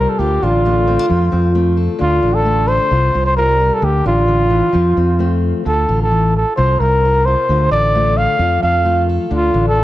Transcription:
Already playing: steel-string acoustic guitar C3 G3 F4, trumpet A#4
0.09 trumpet A4
0.19 fingered electric bass D2, steel-string acoustic guitar D3 F4, trumpet G4
0.42 fingered electric bass A1, steel-string acoustic guitar D4, trumpet F4
0.65 steel-string acoustic guitar A3 D4
0.87 steel-string acoustic guitar C4
0.99 steel-string acoustic guitar D4
1.09 fingered electric bass F2, steel-string acoustic guitar F3 C4
1.32 fingered electric bass F2, steel-string acoustic guitar C4
1.55 steel-string acoustic guitar A3 C4
1.77 steel-string acoustic guitar A4
1.99 fingered electric bass D2, steel-string acoustic guitar D3 D4, trumpet F4
2.23 fingered electric bass A1, steel-string acoustic guitar D4
2.34 trumpet A4
2.45 steel-string acoustic guitar A3 F4
2.68 steel-string acoustic guitar A4, trumpet C5
2.91 fingered electric bass C2, steel-string acoustic guitar C3 F4
3.14 fingered electric bass C2, steel-string acoustic guitar F4
3.26 trumpet C5
3.36 steel-string acoustic guitar G3 F4, trumpet A#4
3.60 steel-string acoustic guitar F4
3.73 trumpet A4
3.82 fingered electric bass D2, steel-string acoustic guitar D3, trumpet G4, muted steel-string acoustic guitar stroke
4.06 fingered electric bass A1, steel-string acoustic guitar D4, trumpet F4
4.28 steel-string acoustic guitar D3
4.50 steel-string acoustic guitar E3
4.72 fingered electric bass F2, steel-string acoustic guitar F3 C4
4.97 fingered electric bass F2, steel-string acoustic guitar C4
5.19 steel-string acoustic guitar A3 C4
5.66 fingered electric bass D2, steel-string acoustic guitar D3 F4, trumpet A4
5.88 fingered electric bass A1, steel-string acoustic guitar F4
6.02 trumpet A4
6.11 steel-string acoustic guitar E3
6.36 trumpet A4
6.56 fingered electric bass C2, steel-string acoustic guitar C3 F4, trumpet C5
6.80 fingered electric bass C2, steel-string acoustic guitar F4, trumpet A#4
7.05 steel-string acoustic guitar F4
7.25 steel-string acoustic guitar F4, trumpet C5
7.49 fingered electric bass D2, steel-string acoustic guitar D3 F4
7.71 fingered electric bass A1, steel-string acoustic guitar A4, trumpet D5
7.95 steel-string acoustic guitar A3 F4
8.17 steel-string acoustic guitar A4, trumpet F5
8.39 fingered electric bass F2, steel-string acoustic guitar F3 F4
8.62 fingered electric bass F2, steel-string acoustic guitar A4, trumpet F5
8.85 steel-string acoustic guitar A3 F4
9.09 steel-string acoustic guitar A4
9.31 fingered electric bass D2, steel-string acoustic guitar D3 D4, trumpet F4
9.54 fingered electric bass A1, steel-string acoustic guitar D4
9.68 trumpet A4
9.75 steel-string acoustic guitar E3

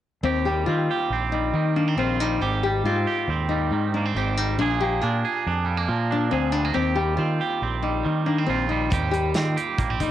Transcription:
0.23 fingered electric bass D#2, clean electric guitar D#2 G4, nylon-string guitar C4
0.45 clean electric guitar G3, nylon-string guitar G4
0.66 fingered electric bass D#3, clean electric guitar C4, nylon-string guitar F4
0.91 clean electric guitar G4
1.10 fingered electric bass A#1, clean electric guitar C4
1.32 clean electric guitar G3, nylon-string guitar D#4
1.53 fingered electric bass D#3, clean electric guitar D#3
1.76 clean electric guitar A#3, nylon-string guitar D4
1.88 clean electric guitar C4
1.97 fingered electric bass A#1, clean electric guitar D#2 F4, nylon-string guitar C4
2.20 clean electric guitar G3, nylon-string guitar D#4
2.41 fingered electric bass G#1, clean electric guitar G#2 G4, nylon-string guitar C4
2.63 clean electric guitar G3, nylon-string guitar G4
2.84 fingered electric bass G#2, clean electric guitar C4, nylon-string guitar F4
3.07 clean electric guitar G4
3.28 fingered electric bass D#2, clean electric guitar C4
3.49 clean electric guitar G3, nylon-string guitar D#4
3.71 fingered electric bass G#2, clean electric guitar D#3
3.94 clean electric guitar A#3, nylon-string guitar D4
4.05 clean electric guitar C4
4.15 fingered electric bass G#1, clean electric guitar G#2 G4, nylon-string guitar C4
4.37 clean electric guitar G3, nylon-string guitar D#4
4.58 fingered electric bass A#1, clean electric guitar A#2 G#4, nylon-string guitar D4
4.80 clean electric guitar A#3, nylon-string guitar G4
5.01 fingered electric bass A#2, clean electric guitar D4, nylon-string guitar F4
5.24 clean electric guitar G#4
5.46 fingered electric bass F2, clean electric guitar D4
5.65 clean electric guitar G3
5.77 clean electric guitar A#3
5.88 fingered electric bass A#2, clean electric guitar F3
6.11 clean electric guitar D4, nylon-string guitar D4
6.31 fingered electric bass D2, clean electric guitar A#2 G#4, nylon-string guitar C4
6.52 clean electric guitar G3, nylon-string guitar D4
6.65 clean electric guitar A#3
6.74 clean electric guitar D#2 G4, fingered electric bass D#2, nylon-string guitar C4
6.95 clean electric guitar G3, nylon-string guitar G4
7.17 fingered electric bass D#3, clean electric guitar C4, nylon-string guitar F4
7.41 clean electric guitar G4
7.62 fingered electric bass A#1, clean electric guitar C4
7.83 clean electric guitar G3, nylon-string guitar D#4
8.05 clean electric guitar D#3, fingered electric bass D#3
8.26 clean electric guitar A#3, nylon-string guitar D4
8.38 clean electric guitar C4
8.47 fingered electric bass A#1, clean electric guitar D#2 F4, nylon-string guitar C4
8.69 clean electric guitar G3, nylon-string guitar D#4
8.90 fingered electric bass D#2, clean electric guitar D#2 G4, nylon-string guitar C4, kick, closed hi-hat
9.11 clean electric guitar G3, nylon-string guitar G4, closed hi-hat
9.34 fingered electric bass D#3, clean electric guitar C4, nylon-string guitar F4, snare, closed hi-hat
9.57 clean electric guitar G4, closed hi-hat
9.78 fingered electric bass A#1, clean electric guitar A#3, kick, closed hi-hat
9.90 clean electric guitar C4
10.00 clean electric guitar G3, nylon-string guitar D#4, kick, closed hi-hat

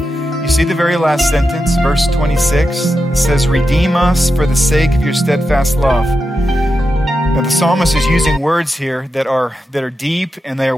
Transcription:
Already playing: ambient pad D3 C4 E4, synth keys E5
0.03 synth pluck E4
0.32 synth pluck E5
0.49 sub bass C2, synth pluck E4
0.62 synth pluck E4
0.91 synth pluck C5
1.08 synth pluck E5
1.19 sub bass F1, ambient pad C3 G#3 F4, synth pluck F4, synth keys F5
1.37 sub bass C2
1.50 synth pluck F5
1.66 sub bass F1, synth pluck F3
1.78 synth pluck C4, synth keys F5
2.09 synth pluck C5
2.25 synth pluck A#4
2.36 synth keys C5, synth pluck F5
2.54 sub bass C2
2.68 synth pluck F5
2.84 synth pluck F3
2.97 synth pluck C5
3.13 sub bass F1
3.25 synth keys A#4, synth pluck C5
3.43 synth pluck A#4
3.54 sub bass F1, synth pluck F4, synth keys C5
3.72 sub bass C2
3.84 synth keys C5, synth pluck F5
4.02 sub bass F1, synth pluck F3
4.14 synth pluck C4
4.44 synth pluck C5
4.60 synth pluck A#4
4.73 synth pluck F5
4.90 sub bass C2
5.03 synth pluck F5
5.19 synth pluck F3
5.32 synth pluck C5
5.49 sub bass F1
5.61 synth pluck C5
5.78 synth pluck A#4
5.83 synth keys G#5
5.90 sub bass F1, ambient pad D3 A#3 G4, synth pluck F4, synth keys G5
6.07 sub bass F1
6.20 synth pluck F5
6.37 sub bass F1, synth pluck F3
6.48 synth pluck C4, synth keys G5
6.79 synth pluck C5
6.96 synth pluck A#4
7.07 synth pluck F5, synth keys A#5
7.25 sub bass F1
7.38 synth pluck F5
7.55 synth pluck F3
7.68 synth pluck C5
7.84 sub bass F1
7.95 synth pluck C5, synth keys C6
8.13 synth pluck A#4
8.25 sub bass F1, synth pluck F4, synth keys A#5

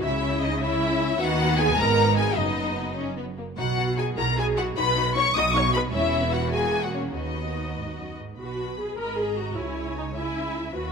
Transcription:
0.02 double bass section C#2, cello section C#3, violin section C#4 E4 E5, viola section E4
0.42 viola section D#4, violin section D#5
0.61 violin section C#4 E4 E5, viola section E4
1.20 double bass section D#2, cello section D#3, violin section B3 D#4 F#5, viola section F#4
1.59 viola section G#4, violin section G#5
1.77 double bass section G#1, cello section G#2, violin section B3 D#4 A#5, viola section A#4
2.17 viola section G#4, violin section G#5
2.37 double bass section F#1, cello section F#2, violin section B3 D#4 D#5, viola section D#4
2.97 violin section C#4
3.17 violin section B3
3.38 violin section A#3
3.58 double bass section B1, cello section B2, violin section D#4 F#4 F#5, viola section F#4
3.78 violin section D#4 F#4
3.96 violin section D#4 F#4 G#5, viola section G#4
4.17 double bass section B1, cello section B2, violin section E4 F#4 A#5, viola section A#4
4.37 violin section E4 F#4 G#5, viola section G#4
4.56 violin section E4 F#4 F#5, viola section F#4
4.77 double bass section B1, cello section B2, violin section D#4 F#4 B5, viola section B4
4.96 violin section D#4 F#4
5.15 violin section D#4 F#4 C#6, viola section C#5
5.34 double bass section B1, cello section B2, violin section D#4 F#4 D#6, viola section D#5
5.53 violin section D#4 F#4 C#6, viola section C#5
5.72 violin section D#4 F#4 B5, viola section B4
5.92 double bass section E1, cello section E2, violin section C#4 E4 E5, viola section E4
6.22 violin section B3
6.33 viola section F#4, violin section F#5
6.52 violin section A#3 F#4 G#5, viola section G#4
6.83 viola section F#4, violin section F#5
6.94 viola section C#4, violin section C#5
7.14 double bass section D#2, cello section D#2, violin section B3 F#4 D#5, viola section D#4
7.77 cello section G#2
7.97 cello section F#2
8.18 cello section G#2
8.38 double bass section B1, cello section B2, viola section F#4, violin section B4 B5
8.80 viola section G#4
8.98 double bass section G#1, cello section G#2, viola section A#4, violin section D#5 B5
9.17 viola section G#4
9.27 violin section A#5
9.37 viola section F#4
9.56 double bass section C#2, cello section C#2, viola section E4, violin section C#5 G#5
9.97 viola section D#4
10.15 viola section E4, violin section E5 G#5
10.74 cello section D#2, double bass section D#2, viola section F#4, violin section B4 B5

